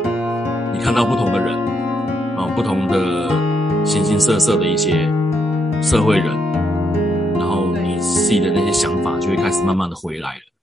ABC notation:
X:1
M:4/4
L:1/8
Q:1/4=74
K:Fm
V:1 name="Steel-string acoustic guitar"
[B,,F] D F D C D C F | [E,A] A, A A, E, B, E F | F,, A, F C A, F C F |]